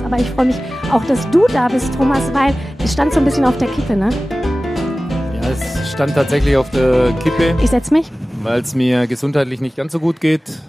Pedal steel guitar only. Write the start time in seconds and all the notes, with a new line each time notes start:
0.39 E5
0.71 D5
0.83 A4
1.03 E4
1.16 G4
1.36 A4
5.61 E5
5.75 C5
5.94 A4
6.06 C5
7.58 C5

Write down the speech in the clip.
aber ich freue mich auch, dass du da bist, Thomas, weil es stand so ein bisschen auf der Kippe, ne? Ja, es stand tatsächlich auf der Kippe. Ich setze mich. Weil es mir gesundheitlich nicht ganz so gut geht.